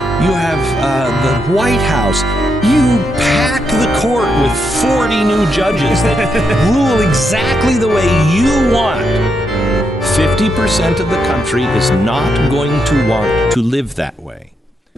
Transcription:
0.00 0.29 G1 medium
0.00 0.29 G2 medium
0.00 0.29 F4 medium
0.00 0.19 B5 medium
0.23 0.45 G#5 medium
0.49 0.82 B1 medium
0.49 0.82 B2 medium
0.49 0.72 G4 medium
0.49 0.82 G5 medium
0.76 0.99 D#4 medium
1.03 1.36 D2 medium
1.03 1.36 D3 medium
1.03 1.36 F4 medium
1.03 1.36 B5 medium
1.56 2.47 G1 medium
1.56 2.47 G2 medium
1.56 1.89 G4 medium
1.56 2.47 B5 medium
2.09 2.32 F4 medium
2.36 2.58 D#4 medium
2.61 2.93 B1 medium
2.61 2.94 B2 medium
2.61 2.84 D4 medium
2.61 2.94 G5 medium
2.87 3.10 C4 medium
3.13 3.46 D2 medium
3.13 3.46 D3 medium
3.13 3.46 D4 medium
3.13 3.46 F5 medium
3.65 3.98 C2 medium
3.65 3.98 C3 medium
3.65 3.98 D#4 medium
3.65 3.98 G5 medium
4.18 4.51 A#1 medium
4.18 4.51 A#2 medium
4.18 4.41 G4 medium
4.18 4.51 G#5 medium
4.45 4.68 F4 medium
4.71 5.05 C2 medium
4.71 5.04 C3 medium
4.71 5.63 D#4 medium
4.71 4.94 G5 medium
4.98 5.21 F5 medium
5.25 5.58 G1 medium
5.25 5.58 G2 medium
5.25 5.48 D#5 medium
5.53 5.75 D5 medium
5.78 6.10 A#1 medium
5.78 6.11 A#2 medium
5.78 6.69 D4 medium
5.78 6.01 G5 medium
6.04 6.27 F5 medium
6.30 6.63 A1 medium
6.30 6.63 A2 medium
6.30 6.63 D#5 medium
6.83 7.16 G1 medium
6.83 7.16 G2 medium
6.83 7.16 A4 medium
6.83 7.06 D5 medium
7.09 7.32 C5 medium
7.36 7.69 F1 medium
7.36 7.69 F2 medium
7.36 7.69 G4 medium
7.36 7.69 A#4 medium
7.88 8.22 F#1 medium
7.88 8.22 F#2 medium
7.88 8.21 F#4 medium
7.88 8.21 D5 medium
8.42 8.75 G1 medium
8.42 8.75 G2 medium
8.42 8.64 A4 medium
8.42 8.75 C5 medium
8.67 8.90 G4 medium
8.93 9.27 A1 medium
8.93 9.27 A2 medium
8.93 9.27 F#4 medium
8.93 9.17 D5 medium
9.20 9.44 A#4 medium
9.46 9.80 G1 medium
9.46 9.80 G2 medium
9.46 9.80 A4 medium
9.46 9.80 C5 medium
10.00 10.34 F#1 medium
10.00 10.33 F#2 medium
10.00 10.92 A4 medium
10.00 10.33 D5 medium
10.54 10.87 A1 medium
10.54 10.87 A2 medium
10.54 10.77 C5 medium
10.79 11.03 A#4 medium
11.07 11.40 D2 medium
11.07 11.40 D3 medium
11.07 11.32 G4 medium
11.07 11.30 A4 medium
11.34 11.57 G4 medium
11.60 11.94 C2 medium
11.60 11.94 C3 medium
11.60 11.94 F#4 medium
11.60 11.94 A4 medium
12.13 12.47 A#1 medium
12.13 12.47 A#2 medium
12.13 12.47 G4 medium
12.13 12.46 A#4 medium
12.67 13.01 A1 medium
12.67 13.01 A2 medium
12.67 13.01 A4 medium
12.67 12.90 D5 medium
12.94 13.17 C5 medium
13.21 13.54 A#1 medium
13.21 13.54 A#2 medium
13.21 13.44 G4 medium
13.21 13.54 A#4 medium
13.48 13.54 F4 medium

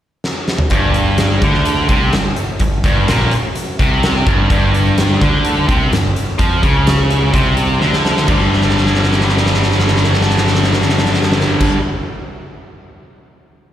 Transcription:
0.24 snare medium
0.48 snare medium
0.58 mid tom medium
0.70 1.38 G1 medium
0.70 1.42 G2 loud
0.70 kick medium
0.70 closed hi-hat medium
0.94 closed hi-hat medium
1.18 snare loud
1.18 closed hi-hat medium
1.42 1.86 D2 medium
1.42 1.89 D3 loud
1.42 kick loud
1.42 closed hi-hat medium
1.54 snare soft
1.65 closed hi-hat medium
1.89 2.11 C2 medium
1.89 2.12 C3 medium
1.89 kick medium
1.89 closed hi-hat medium
2.13 2.35 G1 medium
2.13 2.33 G2 medium
2.13 snare loud
2.13 closed hi-hat medium
2.36 closed hi-hat medium
2.60 2.83 G1 medium
2.60 2.80 G2 medium
2.60 kick medium
2.60 closed hi-hat medium
2.84 3.06 G1 medium
2.84 3.08 G2 medium
2.84 kick loud
2.84 closed hi-hat medium
3.08 3.30 A#1 medium
3.08 3.31 A#2 loud
3.08 snare loud
3.08 closed hi-hat loud
3.31 closed hi-hat medium
3.55 closed hi-hat medium
3.79 4.23 C2 medium
3.79 4.26 C3 loud
3.79 kick loud
3.79 closed hi-hat medium
4.03 snare medium
4.03 closed hi-hat medium
4.27 4.49 G1 medium
4.27 4.50 G2 loud
4.27 kick loud
4.27 closed hi-hat medium
4.50 5.17 G1 medium
4.50 5.21 G2 loud
4.50 kick loud
4.50 closed hi-hat medium
4.74 closed hi-hat medium
4.98 snare loud
4.98 closed hi-hat medium
5.21 5.65 D2 loud
5.21 5.68 D3 loud
5.21 kick loud
5.21 closed hi-hat medium
5.45 closed hi-hat medium
5.68 5.90 C2 medium
5.68 5.91 C3 loud
5.68 kick loud
5.68 closed hi-hat medium
5.92 6.14 G1 medium
5.92 6.11 G2 medium
5.92 snare medium
5.92 closed hi-hat medium
6.16 closed hi-hat medium
6.39 6.61 F2 loud
6.39 6.62 F3 loud
6.39 kick loud
6.39 closed hi-hat medium
6.63 7.30 C#2 medium
6.63 7.33 C#3 medium
6.63 kick loud
6.63 closed hi-hat medium
6.87 snare loud
6.87 closed hi-hat loud
7.11 closed hi-hat medium
7.34 7.78 C2 medium
7.34 7.80 C3 medium
7.34 kick loud
7.34 closed hi-hat medium
7.57 closed hi-hat medium
7.81 8.25 D2 medium
7.81 8.27 D3 medium
7.81 snare soft
7.93 snare medium
8.05 snare medium
8.17 snare medium
8.26 11.67 G1 medium
8.26 11.76 G2 medium
8.26 11.78 D3 loud
8.26 11.80 G3 loud
8.26 kick medium
8.26 crash medium
8.53 snare soft
8.62 snare soft
8.70 snare soft
8.78 snare soft
8.86 snare medium
8.95 snare soft
9.03 snare medium
9.12 snare medium
9.21 snare medium
9.29 snare medium
9.37 snare medium
9.46 snare medium
9.54 snare medium
9.63 snare medium
9.71 snare medium
9.79 snare medium
9.88 snare medium
9.96 snare medium
10.04 snare medium
10.13 snare medium
10.21 snare medium
10.30 snare medium
10.37 snare medium
10.47 snare medium
10.55 snare medium
10.64 snare medium
10.73 snare medium
10.82 snare medium
10.89 snare medium
10.98 snare medium
11.06 snare medium
11.14 snare medium
11.23 snare medium
11.32 snare loud
11.41 snare medium
11.60 kick medium
11.60 crash medium

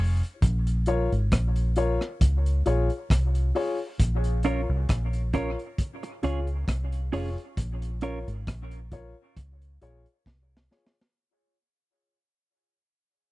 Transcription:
0.00 0.20 F1 medium
0.00 0.19 F4 loud
0.00 0.20 G#4 medium
0.00 0.20 C#5 loud
0.23 closed hi-hat soft
0.42 1.08 A#1 loud
0.42 kick loud
0.42 closed hi-hat medium
0.67 closed hi-hat medium
0.86 1.09 F4 medium
0.86 1.09 A#4 medium
0.86 1.09 C#5 loud
0.86 closed hi-hat medium
1.12 1.30 G#1 loud
1.12 closed hi-hat soft
1.32 1.97 A#1 loud
1.32 kick loud
1.32 cross-stick loud
1.32 closed hi-hat medium
1.56 closed hi-hat soft
1.76 1.98 F4 loud
1.76 1.98 A#4 medium
1.76 1.99 C#5 loud
1.76 closed hi-hat medium
2.01 cross-stick medium
2.21 2.62 C#2 loud
2.21 kick loud
2.21 closed hi-hat medium
2.46 closed hi-hat medium
2.66 2.88 A#1 medium
2.66 2.87 F4 medium
2.66 2.88 G#4 medium
2.66 2.88 C#5 loud
2.66 closed hi-hat medium
2.90 closed hi-hat soft
3.10 3.51 C2 medium
3.10 kick loud
3.10 cross-stick loud
3.10 closed hi-hat loud
3.35 closed hi-hat soft
3.55 3.77 F4 medium
3.55 3.77 G#4 medium
3.55 3.77 C#5 loud
3.55 open hi-hat medium
4.00 4.65 A#1 medium
4.00 kick loud
4.00 closed hi-hat medium
4.24 closed hi-hat medium
4.43 4.60 C#4 medium
4.43 4.66 F4 medium
4.43 4.60 F4 medium
4.43 4.66 A#4 medium
4.43 4.61 A#4 medium
4.43 4.67 C#5 medium
4.43 4.61 C#5 medium
4.43 closed hi-hat medium
4.69 4.87 C2 medium
4.89 5.55 A#1 medium
4.89 kick loud
4.89 cross-stick loud
4.89 closed hi-hat medium
5.13 closed hi-hat soft
5.33 5.49 C#4 medium
5.33 5.55 F4 medium
5.33 5.50 F4 medium
5.33 5.56 A#4 medium
5.33 5.50 A#4 medium
5.33 5.50 C#5 medium
5.33 5.56 C#5 loud
5.33 kick medium
5.33 closed hi-hat medium
5.59 closed hi-hat soft
5.78 kick loud
5.78 closed hi-hat medium
6.03 muted clean electric guitar stroke soft
6.03 closed hi-hat soft
6.23 6.64 C#2 medium
6.23 6.39 C#4 medium
6.23 6.45 F4 medium
6.23 6.39 F4 medium
6.23 6.45 G#4 medium
6.23 6.39 G#4 medium
6.23 6.45 C#5 loud
6.23 6.40 C#5 medium
6.23 closed hi-hat medium
6.47 closed hi-hat soft
6.68 7.09 C2 medium
6.68 kick loud
6.68 cross-stick loud
6.68 closed hi-hat medium
6.92 closed hi-hat medium
7.12 7.35 F1 medium
7.12 7.28 C#4 medium
7.12 7.34 F4 medium
7.12 7.29 F4 medium
7.12 7.34 G#4 medium
7.12 7.29 G#4 loud
7.12 7.35 C#5 medium
7.12 7.29 C#5 loud
7.12 open hi-hat medium
7.38 closed hi-hat soft
7.57 8.23 A#1 loud
7.57 kick loud
7.57 closed hi-hat medium
7.82 closed hi-hat medium
8.01 8.18 C#4 medium
8.01 8.24 F4 medium
8.01 8.18 F4 medium
8.01 8.24 A#4 medium
8.01 8.18 A#4 medium
8.01 8.24 C#5 medium
8.01 8.18 C#5 medium
8.01 closed hi-hat medium
8.28 8.45 G#1 medium
8.28 closed hi-hat soft
8.47 9.13 A#1 medium
8.47 kick loud
8.47 cross-stick loud
8.47 closed hi-hat medium
8.71 closed hi-hat soft
8.91 9.13 F4 medium
8.91 9.14 A#4 medium
8.91 9.14 C#5 medium
8.91 kick medium
8.91 closed hi-hat medium
9.37 9.77 C#2 medium
9.37 kick loud
9.37 closed hi-hat medium
9.62 closed hi-hat soft
9.81 10.04 A#1 medium
9.81 10.03 F4 medium
9.81 10.03 G#4 medium
9.81 10.04 C#5 loud
9.81 closed hi-hat medium
10.06 closed hi-hat soft
10.26 10.67 C2 medium
10.26 kick loud
10.26 snare medium
10.57 snare medium
10.71 10.93 F4 medium
10.71 10.93 G#4 medium
10.71 10.93 C#5 medium
10.71 snare medium
10.86 snare medium
11.01 snare medium

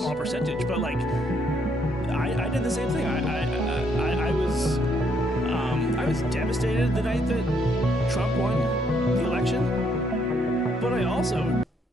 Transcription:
0.00 10.62 B1 medium
0.00 11.63 B2 medium
0.00 11.63 F#3 medium
0.00 0.26 F#4 medium
0.00 1.00 G#5 medium
0.07 0.17 D#3 medium
0.07 6.87 C#4 medium
0.07 0.80 B4 loud
0.24 0.40 A3 medium
0.41 0.58 D#3 loud
0.41 11.63 E4 medium
0.59 0.70 B2 loud
0.77 0.93 A3 loud
0.77 1.84 A4 medium
0.95 1.06 B2 medium
1.12 1.29 B2 medium
1.30 1.37 F#3 medium
1.48 1.59 D#3 medium
1.66 1.82 A3 medium
1.83 1.99 D#3 loud
2.01 2.12 B2 medium
2.18 2.35 B2 loud
2.18 2.52 F#4 medium
2.36 2.47 B2 medium
2.54 2.70 B2 medium
2.54 3.62 F#4 loud
2.71 2.82 F#3 medium
2.89 3.00 D#3 medium
3.06 3.23 A3 medium
3.24 3.40 D#3 loud
3.42 3.53 B2 medium
3.59 3.76 A3 loud
3.59 5.03 G#4 loud
3.77 3.88 B2 medium
3.95 4.11 B2 medium
4.12 4.19 F#3 medium
4.30 4.41 D#3 medium
4.48 4.64 A3 medium
4.66 4.82 D#3 loud
4.83 4.94 B2 medium
5.01 5.17 B2 loud
5.01 5.72 A4 loud
5.19 5.29 B2 medium
5.36 5.52 B2 medium
5.54 5.65 F#3 medium
5.71 5.82 D#3 medium
5.89 6.05 A3 medium
6.07 6.23 D#3 loud
6.24 6.35 B2 loud
6.42 6.58 A3 loud
6.60 6.71 B2 medium
6.66 11.63 B3 medium
6.77 6.94 B2 medium
6.95 7.01 F#3 medium
7.13 7.23 D#3 medium
7.30 7.47 A3 medium
7.48 7.64 D#3 loud
7.48 7.85 A4 loud
7.65 7.76 B2 medium
7.83 7.99 B2 loud
7.83 8.53 C#5 loud
8.01 8.11 B2 medium
8.18 8.35 B2 medium
8.36 8.47 F#3 medium
8.54 8.65 D#3 medium
8.54 8.91 C#5 loud
8.71 8.88 A3 medium
8.89 9.05 D#3 loud
8.89 9.26 B4 loud
9.07 9.17 B2 medium
9.24 9.40 A3 loud
9.24 11.63 F#4 loud
9.42 9.53 B2 medium
9.60 9.76 B2 medium
9.78 9.84 F#3 medium
9.95 10.06 D#3 medium
10.12 10.29 A3 medium
10.30 10.46 D#3 loud
10.48 10.59 B2 medium
10.65 11.63 B1 medium
10.65 10.82 B2 loud
10.83 10.94 B2 medium
11.01 11.17 B2 medium
11.18 11.29 F#3 medium
11.36 11.47 D#3 medium
11.53 11.63 A3 medium

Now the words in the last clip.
small percentage, but like I, I did the same thing. I I I, I was um, I was devastated the night that Trump won the election, but I also